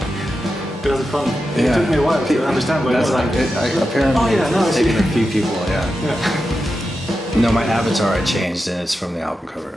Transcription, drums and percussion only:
0.01 kick, open hi-hat
0.28 kick, open hi-hat
0.43 snare, open hi-hat
0.69 open hi-hat
0.83 kick, open hi-hat
0.99 snare
1.11 open hi-hat
1.24 snare, open hi-hat
1.51 open hi-hat
1.66 kick, open hi-hat
1.93 kick, open hi-hat
2.08 snare, open hi-hat
2.34 open hi-hat
2.51 snare
2.64 snare
2.83 high tom
2.91 mid tom
3.18 floor tom
3.26 floor tom
3.33 kick, crash
3.60 open hi-hat
3.75 snare, open hi-hat
4.01 kick, open hi-hat
4.16 kick, open hi-hat
4.43 open hi-hat
4.57 snare, open hi-hat
4.83 kick, open hi-hat
4.99 kick, open hi-hat
5.25 open hi-hat
5.41 snare, open hi-hat
5.67 kick, open hi-hat
5.82 kick, open hi-hat
6.10 open hi-hat
6.24 snare, open hi-hat
6.51 kick, open hi-hat
6.66 kick, open hi-hat
6.93 open hi-hat
7.07 snare, open hi-hat
7.33 kick, open hi-hat
7.48 kick, open hi-hat
7.75 open hi-hat
7.88 snare, open hi-hat
8.15 kick, open hi-hat
8.30 high tom

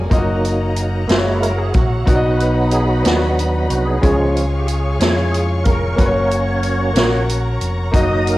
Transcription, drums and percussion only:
0.11 kick, closed hi-hat
0.45 closed hi-hat
0.76 closed hi-hat
1.09 snare, closed hi-hat
1.43 closed hi-hat
1.74 kick, closed hi-hat
2.07 kick, closed hi-hat
2.40 closed hi-hat
2.71 closed hi-hat
3.05 snare, closed hi-hat
3.39 closed hi-hat
3.70 closed hi-hat
4.03 kick, closed hi-hat
4.37 closed hi-hat
4.68 closed hi-hat
5.00 snare, closed hi-hat
5.34 closed hi-hat
5.65 kick, closed hi-hat
5.98 kick, closed hi-hat
6.31 closed hi-hat
6.63 closed hi-hat
6.96 snare, closed hi-hat
7.29 closed hi-hat
7.61 closed hi-hat
7.94 kick, closed hi-hat
8.27 closed hi-hat

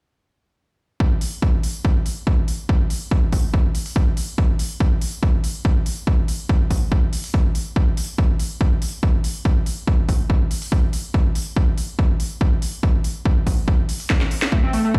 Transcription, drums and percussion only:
1.00 kick
1.21 open hi-hat
1.42 kick
1.63 open hi-hat
1.85 kick
2.06 open hi-hat
2.27 kick
2.48 open hi-hat
2.69 kick
2.90 open hi-hat
3.11 kick
3.32 kick, open hi-hat
3.54 kick
3.75 open hi-hat
3.86 open hi-hat
3.96 kick
4.17 open hi-hat
4.38 kick
4.59 open hi-hat
4.80 kick
5.02 open hi-hat
5.23 kick
5.44 open hi-hat
5.65 kick
5.86 open hi-hat
6.07 kick
6.28 open hi-hat
6.49 kick
6.71 kick, open hi-hat
6.92 kick
7.13 open hi-hat
7.24 open hi-hat
7.34 kick
7.55 open hi-hat
7.76 kick
7.97 open hi-hat
8.18 kick
8.40 open hi-hat
8.61 kick
8.82 open hi-hat
9.03 kick
9.24 open hi-hat
9.45 kick
9.66 open hi-hat
9.87 kick
10.09 kick, open hi-hat
10.30 kick
10.51 open hi-hat
10.62 open hi-hat
10.72 kick
10.93 open hi-hat
11.14 kick
11.35 open hi-hat
11.56 kick
11.78 open hi-hat
11.99 kick
12.20 open hi-hat
12.41 kick
12.62 open hi-hat
12.83 kick
13.04 open hi-hat
13.25 kick
13.47 kick, open hi-hat
13.68 kick
13.89 open hi-hat
14.00 open hi-hat
14.10 kick, snare
14.21 snare
14.31 open hi-hat
14.42 snare
14.52 kick
14.73 open hi-hat
14.94 kick

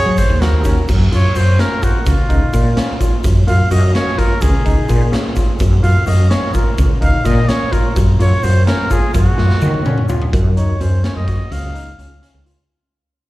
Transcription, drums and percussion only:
0.17 kick, snare, closed hi-hat, shaker
0.41 snare, closed hi-hat, shaker
0.64 kick, snare, closed hi-hat, shaker
0.88 kick, crash, shaker
1.12 closed hi-hat
1.35 closed hi-hat, shaker
1.59 snare, closed hi-hat
1.83 kick, closed hi-hat, shaker
2.06 kick, closed hi-hat, shaker
2.30 kick, closed hi-hat
2.53 kick, closed hi-hat, shaker
2.77 snare, closed hi-hat
3.01 kick, closed hi-hat, shaker
3.24 kick, closed hi-hat, shaker
3.48 closed hi-hat
3.71 closed hi-hat, shaker
3.95 snare, closed hi-hat
4.19 kick, snare, closed hi-hat
4.41 kick, closed hi-hat, shaker
4.66 kick, closed hi-hat
4.89 kick, closed hi-hat, shaker
5.12 snare, closed hi-hat, shaker
5.36 kick, closed hi-hat, shaker
5.59 kick, closed hi-hat, shaker
5.84 closed hi-hat
6.06 closed hi-hat, shaker
6.31 snare, closed hi-hat
6.54 kick, closed hi-hat, shaker
6.78 kick, closed hi-hat, shaker
7.02 kick, closed hi-hat
7.25 kick, snare, closed hi-hat, shaker
7.49 snare, closed hi-hat
7.73 kick, closed hi-hat
7.96 kick, closed hi-hat, shaker
8.20 closed hi-hat
8.43 closed hi-hat, shaker
8.67 snare, closed hi-hat
8.90 kick, closed hi-hat, shaker
9.14 kick, closed hi-hat, shaker
9.38 snare
9.50 snare
9.61 high tom, shaker
9.74 high tom
9.85 mid tom, shaker
9.98 mid tom
10.09 floor tom, shaker
10.22 floor tom
10.33 kick, closed hi-hat
10.57 closed hi-hat
10.81 closed hi-hat
11.04 snare, closed hi-hat
11.28 kick, snare, closed hi-hat
11.52 closed hi-hat
11.75 closed hi-hat
11.99 closed hi-hat
12.23 closed hi-hat
12.46 closed hi-hat

